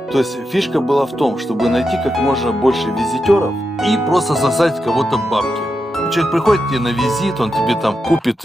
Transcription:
grand piano
0.08 B2 B4
0.61 E3 B3 F#4
1.12 B2 D#3 B3 F#4
1.60 E2 E5
1.86 F#5
2.15 B3 G#4 G#5
2.70 E3 B3 G#4 B5
2.97 A5
3.23 G#2 G#5
3.79 B3 G#4 F#5
4.35 E3 B3 G#4 E5
4.88 A2 A5
5.13 B5
5.41 C#4 G#4 C#6
5.94 E3 C#4 G#4 E6
6.20 D#6
6.46 C#2 C#6
6.99 C#4 A4 B5
7.52 E3 C#4 A4 A5
8.04 A#1 G5

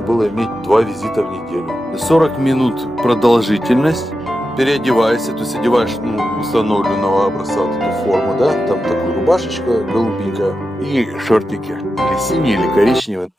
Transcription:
grand piano
0.01 G1
0.21 D4
0.37 B3 G5 D6
0.55 E3
0.71 D4
0.86 B3
1.02 E5 C#6
1.21 D4
1.38 B3
1.54 E3
1.68 D4 D5 B5
1.87 B3
2.01 F#1 D5 A5
2.19 D4
2.35 F#3
2.51 D3
2.68 D4
2.84 F#3
2.98 D5 B5
3.15 D4
3.31 F#3
3.47 D3
3.62 D4 C#5 A5
3.80 F#3
3.89 F1
4.12 D4
4.26 A3 F5 C6
4.43 D3
4.59 D4
4.76 A3
4.90 D5 B5
5.08 D4
5.24 A3
5.40 D3
5.55 D4 C5 A5
5.72 A3
5.81 F#1
6.04 D4
6.18 A3 F#5 C6
6.37 D3
6.53 D4
6.69 A3
6.84 D5 B5
7.02 D4
7.18 A3
7.34 D3
7.49 D4 C5 A5
7.66 A3
7.81 F2 B4 F5
7.98 B3
8.13 G3 G4 E5
8.32 D3
8.48 B3 F4 D5
8.67 G3
8.84 E2 E4 C5
9.03 C4
9.20 G3
9.37 E3
9.54 C4
9.71 G3
9.88 G2 D4 B4
10.07 D4
10.25 G3
10.42 D3
10.60 D4
10.78 G3
11.14 D4
11.31 G3
11.49 D3
11.67 D4
11.84 G3
11.97 C2 C5 G5 C6
12.29 E3 G3 C4
12.57 E3 G3 C4 A4 A5
12.86 E3 G3 C4 G4 E5 G5

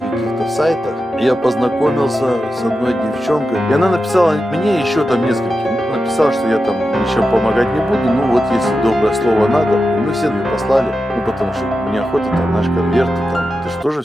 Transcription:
grand piano
Already playing: G#2 G#3 C4 G#4 C5 F5
0.12 A#2 C#5
0.26 G4
0.40 G5
0.55 C#5
0.70 G4
0.84 A#3
0.99 G5
1.13 C#4 C#5
1.27 G5
1.42 C#4 G4
1.57 G5
1.72 C#4 C#5
1.86 A#2 C5
2.00 G4
2.14 E5
2.28 C5
2.43 G4
2.57 A#3
2.70 E5
2.85 C4 C5
2.99 E5
3.13 C4 G4
3.27 E5
3.40 C4 C5
3.55 G#2 C5
3.68 G#4
3.82 F5
3.96 C5
4.09 G#4
4.24 G#3
4.38 F5
4.52 C4 C5
4.67 F5
4.81 C4 G#4
4.94 F5
5.08 C4 C5
5.23 A#2 C#5
5.36 G4
5.50 G5
5.65 C#5
5.79 G4
5.93 A#3
6.08 G5
6.22 C#4 C#5
6.37 G5
6.51 C#4 G4
6.65 G5
6.80 C#4 C#5
6.93 C2 C5
7.08 G4
7.22 E5
7.36 C5
7.51 G4
7.65 G2
7.79 E5
7.93 C4 C5
8.08 E5
8.22 C4 G4
8.36 E5
8.50 C4 C5
8.64 C#2 G#4
8.78 F4
8.92 F5
9.07 G#4
9.22 F4
9.36 G#2
9.51 F5
9.67 G#3 G#4
9.82 F5
9.97 G#3 F4
10.13 F5
10.30 G#3 G#4
10.45 C2 C5
10.62 G4
10.77 E5
10.93 C5
11.10 G4
11.25 G2
11.40 E5
11.56 C4 C5
11.71 E5
11.87 C4 G4
12.02 E5
12.17 C4 C5
12.32 F1 F2
12.48 C3
12.62 C4
12.77 G#4
12.93 F5
13.07 C5
13.21 G#5
13.35 F6
13.51 G#5
13.66 C5

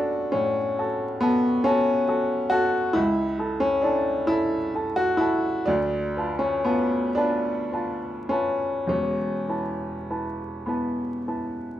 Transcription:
upright piano
Already playing: B3 C#4 D4 F#4 A4 A5
0.32 A2 C#4
0.79 F#4 A4 A5
1.21 B3 F#4 A4 A5
1.64 C#4 F#4 A4 A5
2.08 F#4 A4 A5
2.50 F#4 A4 A5
2.93 C#2 E4
3.39 E4 A4 A5
3.60 C#4
3.82 D4 E4 A4 A5
4.27 E4 A4 A5
4.75 E4 A4 A5
4.96 F#4
5.17 E4 A4 A5
5.66 D2 D4
6.17 F4 B4 A5
6.39 C#4
6.64 B3 F4 B4 A5
7.15 D4 F4 B4 A5
7.72 F4 B4 A5
8.29 C#4 F4 B4 A5
8.87 E1 E2 C#4
9.49 E4 B4 A5
10.11 E4 B4 A5
10.66 B3 E4 B4 A5
11.28 E4 B4 A5

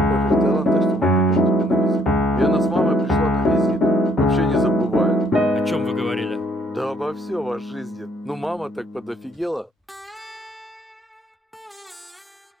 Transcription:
grand piano
Already playing: C#2
0.30 F#3 G#3 B3 D#4 E4
0.66 F#3 G#3 B3 D#4 E4
1.02 F#2 F#3
1.36 F#3 G#3 B3 D#4 E4
1.70 F#3 G#3 B3 D#4 E4
2.06 C#2
2.40 F#3 G#3 B3 D#4 E4
2.75 F#3 G#3 B3 D#4 E4
3.09 C#2
3.45 F#3 G#3 B3 D#4 E4
3.81 F#3 G#3 B3 D#4 E4
4.17 C#2 C#3
4.53 F#3 G#3 B3 D#4 E4
4.93 F#3 G#3 B3 D#4 E4
5.32 G#2 G#3 B3 D#4 D#5

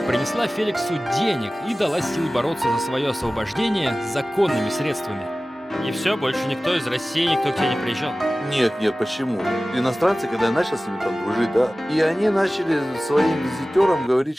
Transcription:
honky-tonk piano
Already playing: A#2 F3 G3 G#3 A#3 C4 D4 D#4 F4 G4 C5 D5 D#5
0.13 D5
0.17 D4
0.75 F5
0.79 F4
1.06 G4 G5
1.99 D#2 C3 G3
2.03 F4
2.62 A#4 A#5
3.55 G4 G5
3.86 F4 F5
4.48 C3 F3 D#4 D#5
5.70 A2 G3 C4
5.75 D#3
6.33 C4 C5
6.64 D4 D5
7.27 G4 G5
7.56 G#2 F#3 A#3 F#5
7.60 C4 F#4
8.20 D#4 D#5
9.39 G2 F3
9.45 A3 F4 F5
9.50 A#3
10.08 G4 G5
10.39 A4 A5
11.00 F4 F5
11.30 F3 G3 A3
11.78 C4
12.02 D4
12.25 F4
12.48 G4
12.71 A4
12.95 A#4
13.17 F2 D#3 F#3 C4 A4 A5
13.80 A#4 A#5

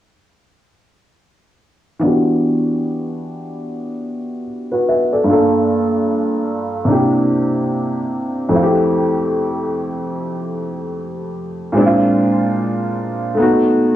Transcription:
upright piano
1.99 E3 B3 D4
2.05 F#4 G4
4.72 F#4 B4
4.89 B4 E5
5.12 A4 D5
5.24 G2 A3 D4
5.29 A#3 F4 A4
6.85 C3 A#3 D4
6.90 E4 G4
8.49 F2 A3 C4
8.54 E4 F4
8.63 G4
11.72 A#2 G#3 C4
11.77 D4 E4
11.86 F4
13.35 A3 B3
13.40 D#4 F#4

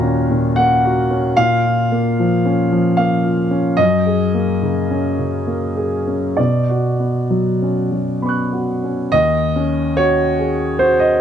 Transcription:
grand piano
Already playing: D#2 A#2 A#3 F#4 A#5
0.03 C#4
0.31 A#2
0.56 A#3 F#5
0.85 F#4
1.11 C#4
1.37 A#2 F5
1.65 F4
1.92 A#3
2.20 F3
2.45 C#4
2.72 F3
2.97 A#3 F5
3.25 F4
3.51 C#4
3.77 F#2 D#5
4.06 G#4
4.34 A#3
4.63 C#3
4.91 C#4
5.19 C#3
5.47 A#3
5.77 G#4
6.07 C#4
6.37 B2 D5
6.69 F#4
7.00 B3
7.30 F#3
7.62 C#4
7.92 F#3
8.22 B3 B5 C#6
8.29 F#6
8.52 F#4
8.84 C#4
9.12 D#2 D#5
9.56 C#4
9.97 F#4 C#5
10.39 G#4
10.79 F#4 C5
10.99 D#5

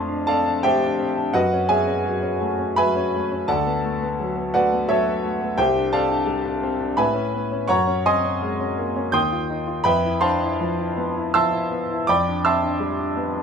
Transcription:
grand piano
Already playing: F2 A3 C4 D4 C5 F5 A5 C6
0.08 D4
0.27 C4 A4 D5 F5 A5
0.47 D4
0.63 A3 G4 C5 E5 G5
0.83 D4
0.99 C4
1.17 D4
1.34 F#2 F#4 B4 D#5 F#5
1.53 C#4
1.69 B3 G#4 C#5 E5 G#5
1.87 C#4
2.06 F#3
2.22 C#4
2.41 A3
2.59 C#4
2.76 F#3 B4 E5 G#5 B5
2.96 C#4
3.14 A3
3.32 C#4
3.48 D2 A4 D5 F#5 A5
3.66 B3
3.85 A3
4.02 B3
4.20 F#3
4.36 B3
4.54 A3 F#4 B4 D5 F#5
4.73 B3
4.89 F#3 A4 C#5 E5
5.07 B3
5.23 A3
5.42 B3
5.58 C2 G4 C5 E5 G5
5.75 D4
5.93 C4 A4 D5 F5 A5
6.11 D4
6.26 G3
6.45 D4
6.63 C4
6.80 D4
6.97 A2 B4 E5 G#5 B5
7.14 C#4
7.34 B3
7.52 C#4
7.68 F#2 C#5 F#5 A#5 C#6
7.87 C#4
8.06 C4 D#5 G#5 C6 D#6
8.25 C#4
8.42 G#3
8.60 C#4
8.79 A#3
8.96 C#4
9.12 D#2 G5 C6 D#6 G6
9.32 F4
9.50 D#4
9.67 F4
9.84 F2 B4 E5 G5 B5
10.04 E4
10.21 D4 C5 F5 A5 C6
10.42 E4
10.60 F3
10.79 E4
10.97 B3
11.16 E4
11.34 F3 E5 A5 C6 E6
11.52 E4
11.72 B3
11.91 E4
12.07 F2 D5 G5 B5 D6
12.28 D4
12.45 C4 E5 A5 C6 E6
12.63 D4
12.80 G3
12.98 D4
13.17 B3
13.34 D4

